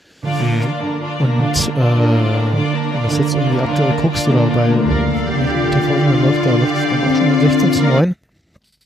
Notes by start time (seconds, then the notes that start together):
0.23 D3 D4 F4 D5
0.41 A#3 D4 A#4
0.62 D4 F4 D5
0.81 D3 A#3 D4 A#4
1.01 D4 F4 D5
1.22 A#3 D4 A#4
1.39 D3 D4 F4 D5
1.59 A#3 D4 A#4
1.78 D4 F4 D5
1.96 D3 A#3 D4 A#4
2.16 D4 F4 D5
2.35 A#3 D4 A#4
2.53 D3 D4 F4 D5
2.74 A#3 D4 A#4
2.93 D4 F4 D5
3.12 D3 A#3 D4 A#4
3.31 D4 F4 D5
3.51 A#3 D4 A#4
3.69 D3 D4 F4 D5
3.90 A#3 D4 A#4
4.09 D4 F4 D5
4.26 D3 A#3
4.30 D4 A#4
4.50 D4 F4 D5
4.68 D3 A3 A#3 D4 A#4
4.74 F3
4.79 F4
4.83 A#4
4.88 D2 D3 A#3 A#4 D5 F5
5.10 A4
5.30 G4
5.48 F4
6.04 D4 F4
6.62 D4 G4
7.03 C4
7.21 F4
7.80 A#3 A#4
7.98 A4